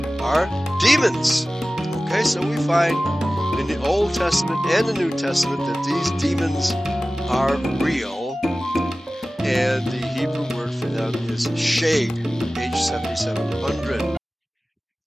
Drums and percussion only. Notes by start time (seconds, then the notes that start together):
0.03 high bongo, high conga, long guiro
0.19 high bongo, high conga, high timbale
0.34 high bongo, high conga, high timbale, short guiro, claves
0.50 high conga, short guiro
0.66 high bongo, high conga, high timbale, long guiro
0.82 high bongo, high conga, high timbale
0.98 high bongo, low bongo, high conga, high timbale, low timbale, short guiro, claves
1.13 high bongo, high conga, high timbale, short guiro
1.30 high bongo, high conga, high timbale, long guiro, claves
1.46 high bongo, high conga
1.62 high bongo, high conga, high timbale, short guiro
1.78 high conga, low conga, high timbale, short guiro, claves
1.93 high bongo, high conga, low conga, long guiro
2.09 high bongo, high conga, high timbale
2.25 high bongo, low bongo, high conga, high timbale, short guiro
2.41 high bongo, high conga, high timbale, short guiro, claves
2.57 high bongo, high conga, high timbale, long guiro
2.73 high bongo, high conga, high timbale
2.89 high bongo, high conga, high timbale, short guiro, claves
3.05 high conga, low timbale, short guiro
3.21 high bongo, low timbale, long guiro
3.37 high bongo, high conga
3.52 high bongo, low bongo, high conga, low timbale, short guiro, claves
3.68 high bongo, high conga, low timbale, short guiro
3.85 high bongo, high conga, high timbale, long guiro, claves
4.00 high bongo, high conga
4.16 high bongo, high conga, high timbale, short guiro
4.32 high conga, low conga, high timbale, short guiro, claves
4.48 high bongo, high conga, long guiro
4.64 high bongo, high conga, high timbale
4.80 high bongo, low bongo, high conga, high timbale, short guiro
4.95 high bongo, high conga, high timbale, short guiro, claves
5.12 high bongo, long guiro
5.28 high bongo, high conga, high timbale
5.43 high bongo, high conga, high timbale, short guiro, claves
5.59 high conga, short guiro
5.75 high bongo, high conga, high timbale, long guiro
5.90 high bongo, high conga, high timbale
6.06 high bongo, low bongo, high conga, high timbale, short guiro, claves
6.22 high bongo, high conga, high timbale, short guiro
6.38 high bongo, high conga, high timbale, long guiro, claves
6.54 high bongo, high conga
6.70 high bongo, high conga, high timbale, short guiro
6.85 high conga, low conga, high timbale, short guiro, claves
7.01 high bongo, high conga, long guiro
7.17 high bongo, high conga, high timbale
7.32 high bongo, low bongo, high conga, high timbale, low timbale, short guiro
7.48 high bongo, high conga, high timbale, short guiro, claves
7.64 low bongo, high conga, high timbale, long guiro, claves
7.80 low bongo, high conga, high timbale, long guiro, claves
8.43 low bongo, high conga, high timbale, long guiro, claves
8.75 low bongo, high conga, high timbale, long guiro, claves
8.91 high bongo, high conga, high timbale, long guiro
9.07 high bongo, high conga
9.23 high bongo, high conga, high timbale, short guiro
9.39 high conga, low conga, high timbale, short guiro
9.54 high bongo, high conga, low conga, long guiro
9.70 high bongo, high conga, high timbale
9.86 high bongo, low bongo, high conga, high timbale, low timbale, short guiro
10.02 high bongo, high conga, high timbale, short guiro
10.18 high bongo, long guiro
10.34 high bongo, high conga, high timbale
10.50 high bongo, high conga, high timbale, short guiro
10.66 high conga, short guiro
10.82 high bongo, high conga, high timbale, long guiro
10.98 high bongo, high conga, high timbale
11.13 high bongo, low bongo, high conga, high timbale, low timbale, short guiro
11.29 high bongo, high conga, high timbale, short guiro
11.45 high bongo, high conga, high timbale, long guiro
11.61 high bongo, high conga
11.76 high bongo, high conga, high timbale, short guiro
11.92 high conga, low conga, high timbale, short guiro
12.09 high bongo, high conga, low conga, long guiro
12.25 high bongo, high conga, high timbale
12.40 high bongo, low bongo, high conga, high timbale, low timbale, short guiro
12.55 high bongo, high conga, high timbale, short guiro
12.72 high bongo, high conga, long guiro
12.88 high bongo, high conga, high timbale
13.04 high bongo, high conga, high timbale, short guiro
13.20 high conga, short guiro
13.35 high bongo, high conga, high timbale, long guiro
13.52 high bongo, high conga, high timbale
13.68 high bongo, low bongo, high conga, high timbale, low timbale, short guiro
13.83 high bongo, high conga, high timbale, short guiro
14.00 high bongo, high conga, high timbale, long guiro, claves